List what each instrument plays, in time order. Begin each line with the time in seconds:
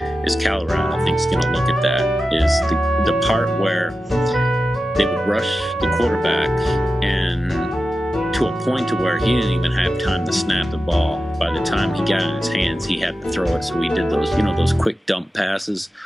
Already playing: upright bass D2, nylon-string guitar D3 B3 E4 A4, flugelhorn G4
0.05 closed hi-hat
0.26 nylon-string guitar B3 E4 A4, closed hi-hat
0.47 kick, closed hi-hat
0.68 upright bass E1, nylon-string guitar E3 G3 D4 F#4, flugelhorn F#4, kick, cross-stick, closed hi-hat
0.90 upright bass E1, flugelhorn A4, closed hi-hat
1.11 closed hi-hat
1.32 upright bass B1, nylon-string guitar G3 D4 F#4, kick, closed hi-hat
1.36 flugelhorn B4
1.54 upright bass B1, nylon-string guitar B2, flugelhorn C#5, kick, cross-stick, closed hi-hat
1.76 flugelhorn D5, closed hi-hat
1.97 nylon-string guitar G3 D4 F#4, cross-stick, closed hi-hat
2.18 flugelhorn E5, kick, closed hi-hat
2.39 upright bass D2, nylon-string guitar D3 F#3 C#4 E4, flugelhorn E5, kick, closed hi-hat
2.60 upright bass D2, flugelhorn C#5, cross-stick, closed hi-hat
2.83 closed hi-hat
3.03 upright bass A1, nylon-string guitar F#3 C#4 E4, kick, closed hi-hat
3.24 upright bass A1, nylon-string guitar A2, kick, cross-stick, closed hi-hat
3.46 nylon-string guitar F#3 C#4 E4, closed hi-hat
3.68 closed hi-hat
3.89 kick, closed hi-hat
4.10 upright bass B1, nylon-string guitar B3 D4 A4 C#5, flugelhorn A4, kick, cross-stick, closed hi-hat
4.31 upright bass B1, flugelhorn B4, closed hi-hat
4.53 closed hi-hat
4.73 upright bass F#2, flugelhorn C#5, kick, closed hi-hat
4.95 upright bass F#2, nylon-string guitar F#3 D4 A4 C#5, flugelhorn D5, kick, cross-stick, closed hi-hat
5.16 flugelhorn B4, closed hi-hat
5.38 nylon-string guitar D4 A4 C#5, cross-stick, closed hi-hat
5.59 flugelhorn C#5, kick, closed hi-hat
5.80 upright bass E2, nylon-string guitar E3 G3 D4 F#4, flugelhorn B4, kick, closed hi-hat
6.01 upright bass E2, nylon-string guitar G3 D4 F#4, flugelhorn A4, cross-stick, closed hi-hat
6.21 nylon-string guitar G3 D4 F#4, closed hi-hat
6.43 upright bass B1, kick, closed hi-hat
6.65 upright bass B1, nylon-string guitar B2 G3 D4 F#4, kick, cross-stick, closed hi-hat
6.86 closed hi-hat
7.08 closed hi-hat
7.28 kick, closed hi-hat
7.49 upright bass D2, nylon-string guitar D3 F#3 C#4 E4, flugelhorn F#4, kick, cross-stick, closed hi-hat
7.71 upright bass D2, flugelhorn A4, closed hi-hat
7.91 closed hi-hat
8.12 upright bass A1, nylon-string guitar F#3 C#4 E4, flugelhorn B4, kick, closed hi-hat
8.34 upright bass A1, nylon-string guitar A2, flugelhorn F#4, kick, cross-stick, closed hi-hat
8.55 closed hi-hat
8.77 nylon-string guitar F#3 C#4 E4, cross-stick, closed hi-hat
8.98 kick, closed hi-hat
9.19 upright bass B1, nylon-string guitar B3 D4 A4 C#5, kick, closed hi-hat
9.41 upright bass B1, cross-stick, closed hi-hat
9.62 closed hi-hat
9.83 upright bass F#2, nylon-string guitar D4 A4 C#5, kick, closed hi-hat
10.05 upright bass F#2, nylon-string guitar F#3, kick, snare
10.28 nylon-string guitar F#3 C#4 E4
10.35 high tom
10.48 upright bass D2, mid tom
10.63 mid tom
10.90 upright bass D2, nylon-string guitar D3 F#3 C#4 E4, kick, cross-stick, closed hi-hat
11.11 upright bass D2, closed hi-hat
11.33 closed hi-hat
11.47 flugelhorn B4
11.54 upright bass A1, nylon-string guitar F#3 C#4 E4, flugelhorn A4, closed hi-hat
11.70 flugelhorn F#4
11.76 upright bass A1, nylon-string guitar A2, kick, cross-stick, closed hi-hat
11.81 flugelhorn E4
11.90 flugelhorn D4
11.98 nylon-string guitar F#3 C#4 E4, flugelhorn C#4, closed hi-hat
12.11 flugelhorn B3
12.19 cross-stick, closed hi-hat
12.23 flugelhorn C#4
12.40 nylon-string guitar B3 E4 A4, closed hi-hat
12.61 upright bass G1, nylon-string guitar G3, kick, closed hi-hat
12.82 upright bass G1, cross-stick, closed hi-hat
13.04 closed hi-hat
13.24 upright bass D2, nylon-string guitar B3 E4 A4, closed hi-hat
13.45 upright bass D2, nylon-string guitar D3, kick, cross-stick, closed hi-hat
13.68 flugelhorn F#4, closed hi-hat
13.89 nylon-string guitar B3 E4 A4, flugelhorn E4, closed hi-hat
14.11 flugelhorn G4, closed hi-hat
14.31 upright bass E1, nylon-string guitar E3 G3 D4, kick, cross-stick, closed hi-hat
14.52 upright bass E1, closed hi-hat
14.73 closed hi-hat